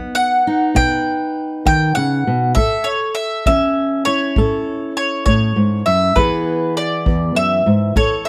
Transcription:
0.00 0.40 F#3 medium
0.00 2.53 B3 medium
0.00 0.46 D#4 medium
0.00 0.75 B4 medium
0.15 0.76 F#5 loud
0.47 2.53 D#4 medium
0.75 1.30 B2 medium
0.75 2.53 B4 medium
0.75 1.65 G5 loud
0.75 kick medium
1.65 1.96 D#3 medium
1.65 1.94 G5 loud
1.65 kick medium
1.95 2.27 C#3 medium
1.95 2.52 F#5 loud
2.27 2.57 B2 medium
2.55 3.11 A2 medium
2.55 4.37 A4 medium
2.55 2.86 E5 loud
2.55 kick medium
2.84 3.13 C#5 medium
3.15 3.45 E5 medium
3.46 4.01 E3 medium
3.46 6.13 C#4 medium
3.46 4.05 E5 loud
3.46 kick medium
4.05 6.18 E4 medium
4.05 4.92 C#5 loud
4.36 4.91 A2 medium
4.36 6.14 A4 medium
4.36 kick medium
4.97 5.24 C#5 medium
5.26 5.56 A2 medium
5.26 5.88 C#5 medium
5.26 kick medium
5.56 5.86 G#2 medium
5.86 6.16 F#2 medium
5.86 6.17 E5 medium
6.16 6.70 E2 medium
6.16 8.28 E3 medium
6.16 7.93 B3 medium
6.16 7.93 E4 medium
6.16 7.94 G#4 medium
6.16 6.77 B4 medium
6.16 kick medium
6.77 7.36 D5 medium
7.06 7.35 E2 medium
7.06 kick medium
7.35 7.66 F#2 medium
7.35 7.96 E5 medium
7.66 7.95 G#2 medium
7.96 8.28 A2 medium
7.96 8.28 A4 medium
7.96 8.24 C#5 medium
7.96 kick medium
8.25 8.28 E5 medium

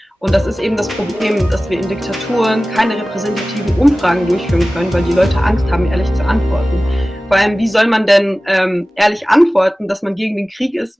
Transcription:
0.27 0.75 C2 loud
0.27 5.18 C3 medium
0.27 5.18 A#3 medium
0.27 0.48 C4 medium
0.27 5.18 D#4 medium
0.27 0.48 D#4 medium
0.27 0.48 G4 medium
0.27 5.23 G4 medium
0.27 0.48 A#4 loud
0.27 0.49 C5 medium
0.27 kick loud
0.27 cross-stick medium
0.27 closed hi-hat medium
0.27 riser medium
0.41 5.22 F5 medium
0.51 5.22 C5 medium
0.51 5.22 A#5 medium
0.58 0.80 A#4 medium
0.58 cross-stick soft
0.78 1.19 F2 loud
0.78 0.92 C4 medium
0.78 0.92 D#4 medium
0.78 0.92 G4 medium
0.78 0.92 A#4 medium
0.78 closed hi-hat medium
0.90 clap loud
1.09 closed hi-hat medium
1.20 1.68 D#2 medium
1.20 1.41 C4 medium
1.20 1.41 D#4 medium
1.20 1.41 G4 medium
1.20 1.41 A#4 medium
1.20 1.33 D#5 medium
1.20 clap medium
1.20 closed hi-hat soft
1.24 closed hi-hat soft
1.28 closed hi-hat soft
1.31 closed hi-hat soft
1.37 kick loud
1.37 closed hi-hat soft
1.40 1.48 D#5 medium
1.40 closed hi-hat medium
1.52 closed hi-hat medium
1.71 1.81 C2 medium
1.82 2.73 A#1 medium
1.82 closed hi-hat soft
2.01 2.28 C4 medium
2.01 2.28 D#4 medium
2.01 2.28 G4 medium
2.01 2.28 A#4 medium
2.01 cross-stick soft
2.01 closed hi-hat medium
2.13 clap loud
2.13 closed hi-hat medium
2.32 2.59 C4 medium
2.32 2.59 D#4 medium
2.32 2.59 G4 medium
2.32 2.59 A#4 loud
2.44 closed hi-hat medium
2.64 closed hi-hat medium
2.75 3.03 C4 loud
2.75 3.03 D#4 medium
2.75 3.03 G4 medium
2.75 3.03 A#4 loud
2.75 3.37 D#5 loud
2.75 cross-stick soft
2.75 closed hi-hat medium
3.06 3.22 C2 loud
3.06 cross-stick soft
3.25 3.39 C4 medium
3.25 3.39 D#4 medium
3.25 3.39 G4 medium
3.25 3.39 A#4 medium
3.25 closed hi-hat medium
3.37 clap loud
3.57 closed hi-hat medium
3.68 3.88 C4 medium
3.68 3.89 D#4 medium
3.68 3.89 G4 medium
3.68 3.89 A#4 medium
3.68 kick loud
3.68 closed hi-hat soft
3.87 4.46 D#2 loud
3.87 closed hi-hat medium
3.99 closed hi-hat medium
4.30 4.44 C4 medium
4.30 4.44 D#4 medium
4.30 4.44 G4 medium
4.30 4.44 A#4 medium
4.30 closed hi-hat soft
4.49 4.90 C2 loud
4.49 4.63 C4 medium
4.49 4.63 D#4 medium
4.49 4.63 G4 medium
4.49 4.63 A#4 medium
4.49 kick loud
4.49 closed hi-hat medium
4.61 clap loud
4.61 closed hi-hat medium
4.92 5.21 G2 medium
4.92 5.12 C4 medium
4.92 5.12 D#4 medium
4.92 5.12 G4 medium
4.92 5.12 A#4 loud
4.92 kick medium
4.92 closed hi-hat medium
5.11 closed hi-hat medium
5.22 7.04 C2 loud
5.22 8.46 C3 medium
5.22 8.46 A#3 medium
5.22 9.16 C4 medium
5.22 8.46 D#4 medium
5.22 9.16 D#4 medium
5.22 9.16 G4 medium
5.22 8.47 G4 medium
5.22 9.16 A#4 loud
5.22 snare loud
5.22 floor tom loud
5.22 impact medium
5.36 8.47 C5 medium
5.46 8.47 F5 medium
5.53 8.47 A#5 medium

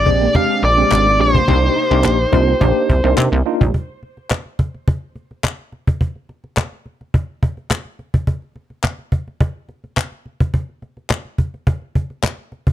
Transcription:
0.00 3.70 C3 medium
0.00 1.46 G#3 medium
0.00 1.46 D4 medium
0.00 1.44 G4 medium
0.00 0.36 D5 loud
0.06 0.28 A#1 medium
0.06 0.25 G#3 medium
0.06 0.25 C4 medium
0.06 0.25 D4 medium
0.06 0.25 G4 medium
0.06 muted clean electric guitar stroke soft
0.06 cajon bass medium
0.22 0.29 A#3 medium
0.34 0.61 G#3 medium
0.34 0.61 C4 medium
0.34 0.61 D4 medium
0.34 0.43 D4 medium
0.34 0.62 G4 medium
0.34 0.64 F5 loud
0.34 cajon bass loud
0.50 muted clean electric guitar stroke soft
0.63 0.84 A#1 medium
0.63 0.90 D5 medium
0.63 cajon slap soft
0.77 1.04 G#3 medium
0.77 1.04 C4 medium
0.77 0.86 C4 medium
0.77 1.04 D4 medium
0.77 1.05 G4 medium
0.77 cajon slap soft
0.91 1.21 G#1 medium
0.91 1.18 D5 medium
0.91 cajon slap loud
0.91 clap medium
1.06 1.14 A#3 medium
1.19 1.41 A#1 medium
1.19 1.38 G#3 medium
1.19 1.38 C4 medium
1.19 1.38 D4 medium
1.19 1.38 G4 medium
1.19 3.14 C5 medium
1.19 muted clean electric guitar stroke soft
1.19 cajon slap soft
1.35 1.42 A#3 medium
1.35 cajon bass loud
1.47 1.69 C2 loud
1.47 1.74 A#3 medium
1.47 3.72 A#3 medium
1.47 1.56 C4 medium
1.47 1.74 D4 medium
1.47 1.75 D#4 medium
1.47 3.72 D#4 medium
1.47 3.72 G4 medium
1.47 1.75 G4 medium
1.47 cajon bass loud
1.63 muted clean electric guitar stroke soft
1.76 1.85 D#4 medium
1.76 cajon slap soft
1.91 2.06 C2 loud
1.91 2.17 A#3 medium
1.91 2.18 D4 medium
1.91 2.18 D#4 medium
1.91 2.18 G4 loud
2.04 2.26 A#1 medium
2.04 2.13 C4 medium
2.04 cajon slap loud
2.04 clap medium
2.32 2.54 C2 loud
2.32 2.51 A#3 medium
2.32 2.51 D4 medium
2.32 2.51 D#4 medium
2.32 2.51 F4 loud
2.32 muted clean electric guitar stroke soft
2.32 cajon bass medium
2.48 2.55 C4 medium
2.48 cajon slap soft
2.60 2.72 A#1 loud
2.60 2.88 A#3 medium
2.60 2.88 D4 medium
2.60 2.69 D#4 medium
2.60 2.88 D#4 medium
2.60 2.88 G4 loud
2.60 cajon bass loud
2.76 muted clean electric guitar stroke soft
2.89 3.01 C2 medium
2.89 cajon bass medium
3.04 3.14 C2 medium
3.04 3.31 A#3 medium
3.04 3.12 C4 medium
3.04 3.31 D4 medium
3.04 3.31 D#4 medium
3.04 3.31 A#4 medium
3.17 3.29 C3 loud
3.17 cajon slap loud
3.17 clap loud
3.32 3.42 C2 medium
3.32 3.40 A#3 medium
3.46 3.64 A#3 medium
3.46 3.64 D4 medium
3.46 3.64 D#4 medium
3.46 3.65 F4 loud
3.46 muted clean electric guitar stroke soft
3.61 3.71 A#1 medium
3.61 3.68 G3 medium
3.61 cajon bass loud
3.74 cajon bass medium
3.89 cajon slap soft
4.03 cajon slap soft
4.17 cajon slap soft
4.31 cajon slap loud
4.31 clap medium
4.46 cajon slap soft
4.59 cajon bass medium
4.74 cajon slap soft
4.88 cajon bass loud
5.16 cajon slap soft
5.31 cajon slap soft
5.44 cajon slap loud
5.44 clap medium
5.59 cajon slap soft
5.72 cajon slap soft
5.87 cajon bass loud
6.01 cajon bass medium
6.16 cajon slap soft
6.29 cajon slap soft
6.44 cajon slap soft
6.57 cajon slap loud
6.57 clap medium
6.72 cajon slap soft
6.86 cajon slap soft
7.01 cajon slap soft
7.14 cajon bass loud
7.43 cajon bass medium
7.57 cajon slap soft
7.71 cajon slap loud
7.71 clap medium
7.85 cajon slap soft
7.99 cajon slap soft
8.14 cajon bass medium
8.27 cajon bass medium
8.42 cajon slap soft
8.56 cajon slap soft
8.70 cajon slap soft
8.84 cajon slap loud
8.84 clap medium
8.99 cajon slap soft
9.12 cajon bass medium
9.28 cajon slap soft
9.40 cajon bass loud
9.69 cajon slap soft
9.84 cajon slap soft
9.97 cajon slap loud
9.97 clap medium
10.12 cajon slap soft
10.26 cajon slap soft
10.40 cajon bass medium
10.54 cajon bass medium
10.69 cajon slap soft
10.82 cajon slap soft
10.97 cajon slap soft
11.10 cajon slap loud
11.10 clap medium
11.25 cajon slap soft
11.38 cajon bass medium
11.54 cajon slap soft
11.67 cajon bass loud
11.82 cajon slap soft
11.95 cajon bass medium
12.10 cajon slap soft
12.23 cajon slap loud
12.23 clap medium
12.38 cajon slap soft
12.52 cajon slap soft
12.67 cajon bass medium

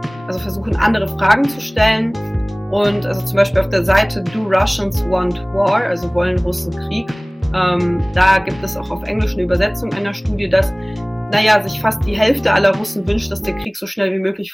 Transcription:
0.00 0.66 A#2 medium
0.00 0.67 A#3 medium
0.00 0.69 D4 medium
0.00 0.68 F4 medium
0.00 0.70 G#4 medium
0.00 0.72 C5 medium
0.00 closed hi-hat medium
0.04 snare loud
0.37 0.68 D2 medium
0.37 closed hi-hat medium
0.68 2.08 D#3 medium
0.68 2.10 A#3 medium
0.68 kick loud
0.72 1.35 D#2 loud
0.72 2.11 F4 medium
0.72 closed hi-hat medium
0.76 2.13 G4 medium
0.76 2.14 C#5 medium
1.07 1.59 G4 medium
1.07 closed hi-hat medium
1.44 snare loud
1.44 closed hi-hat medium
1.78 2.09 D#2 medium
1.78 kick medium
1.78 closed hi-hat medium
2.10 2.77 G#1 medium
2.10 2.82 G#3 medium
2.10 2.83 D#4 medium
2.10 2.84 F#4 medium
2.10 2.45 G#4 medium
2.15 2.85 A#4 medium
2.15 2.85 C5 medium
2.15 closed hi-hat loud
2.34 kick medium
2.48 3.51 F#4 medium
2.48 closed hi-hat medium
2.83 3.47 B1 medium
2.83 3.54 B2 medium
2.83 3.55 B3 medium
2.83 3.55 D4 medium
2.83 snare loud
2.83 closed hi-hat loud
2.88 3.56 A4 medium
2.88 3.57 C#5 medium
3.20 closed hi-hat medium
3.50 4.17 A#1 loud
3.50 4.89 A#2 medium
3.50 4.92 A#3 medium
3.50 kick loud
3.55 4.94 C#4 medium
3.55 4.95 G#4 medium
3.55 closed hi-hat medium
3.62 3.65 B4 medium
3.68 5.00 C5 medium
3.88 4.42 F4 medium
3.88 kick medium
3.88 closed hi-hat medium
4.26 snare loud
4.26 closed hi-hat medium
4.60 4.92 G#1 loud
4.60 kick medium
4.60 closed hi-hat medium
4.90 6.31 A#2 medium
4.90 6.32 A#3 medium
4.94 5.58 A#1 loud
4.94 6.34 D4 medium
4.94 5.28 G#4 medium
4.94 6.35 G#4 medium
4.94 kick medium
4.94 closed hi-hat loud
5.01 6.37 C5 medium
5.31 6.33 F4 medium
5.31 closed hi-hat medium
5.67 snare loud
5.67 closed hi-hat loud
6.02 6.33 D2 medium
6.02 closed hi-hat medium
6.33 7.00 D#2 loud
6.33 7.73 D#3 medium
6.33 7.75 A#3 medium
6.33 kick loud
6.38 7.76 F4 medium
6.38 7.77 G4 medium
6.38 closed hi-hat medium
6.44 7.79 C#5 medium
6.58 closed hi-hat soft
6.72 7.25 G4 medium
6.72 closed hi-hat medium
7.08 snare loud
7.08 closed hi-hat medium
7.42 7.74 D#2 loud
7.42 kick medium
7.42 closed hi-hat medium
7.75 8.41 G#1 loud
7.75 8.47 G#3 medium
7.75 8.48 D#4 medium
7.75 8.49 F#4 medium
7.80 8.11 G#4 medium
7.80 8.49 A#4 medium
7.80 8.50 C5 medium
7.80 closed hi-hat loud
7.99 kick medium
7.99 snare soft
8.14 9.16 G#4 medium
8.14 kick medium
8.14 closed hi-hat medium
8.46 9.12 B1 loud
8.46 9.18 B2 medium
8.46 9.19 B3 medium
8.46 9.19 D4 medium
8.46 closed hi-hat medium
8.50 9.20 A3 medium
8.50 9.21 C#5 medium
8.50 snare loud
8.86 closed hi-hat medium
9.05 closed hi-hat soft
9.14 10.54 A#2 medium
9.14 10.56 A#3 medium
9.19 9.82 A#1 medium
9.19 10.58 C#4 medium
9.19 10.59 G#4 medium
9.19 kick loud
9.19 closed hi-hat medium
9.25 10.61 C5 medium
9.54 10.07 F4 medium
9.54 kick medium
9.54 closed hi-hat medium
9.91 snare loud
9.91 closed hi-hat medium
10.25 10.57 G#1 medium
10.25 kick medium
10.25 closed hi-hat medium
10.55 11.96 A#2 medium
10.55 11.97 A#3 medium
10.60 11.23 A#1 loud
10.60 11.99 D4 medium
10.60 10.93 G#4 medium
10.60 kick medium
10.60 closed hi-hat loud
10.64 12.00 G#4 medium
10.64 12.02 C5 medium
10.96 11.98 F4 medium
10.96 closed hi-hat medium
11.32 snare loud
11.32 closed hi-hat medium
11.67 11.98 D2 medium
11.67 closed hi-hat medium
11.98 12.64 D#2 loud
11.98 13.38 D#3 medium
11.98 13.39 A#3 medium
11.98 kick loud
12.02 13.41 F4 medium
12.02 13.42 G4 medium
12.02 closed hi-hat medium
12.09 13.44 C#5 medium
12.37 12.89 G4 medium
12.37 closed hi-hat medium
12.73 snare loud
12.73 closed hi-hat medium
13.07 13.39 D#2 medium
13.07 kick medium
13.07 closed hi-hat medium
13.40 13.65 G#1 loud
13.40 13.65 G#3 medium
13.40 13.65 D#4 medium
13.40 13.65 F#4 medium
13.44 13.65 G#4 medium
13.44 13.65 A#4 medium
13.44 13.65 C5 medium
13.44 closed hi-hat loud

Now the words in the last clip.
also versuchen, andere Fragen zu stellen. Und also zum Beispiel auf der Seite Do Russians Want War, also wollen Russen Krieg, ähm, da gibt es auch auf Englisch eine Übersetzung einer Studie, dass, naja, sich fast die Hälfte aller Russen wünscht, dass der Krieg so schnell wie möglich